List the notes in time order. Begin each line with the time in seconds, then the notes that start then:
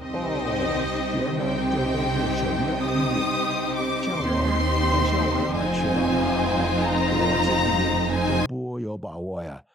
0.01 C2 C3 C4 D#4 G4 C5 D#5
1.39 C4 D#4 G4 C5 G5
2.82 C4 D#4 G4 C5 D#6
3.75 D6
4.20 D#2 C4 D#4 G4 C5 C6
5.53 F1 F2 C4 D#4 F4 C5 G#5
6.82 A#5
8.10 C4 D#4 F4 C5 G#5